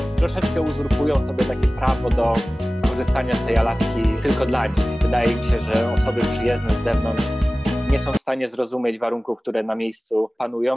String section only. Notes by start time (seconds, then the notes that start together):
2.83 B4 B5
4.76 D#5 D#6
5.73 F#5 F#6
6.69 D#5 D#6
7.66 D#5 D#6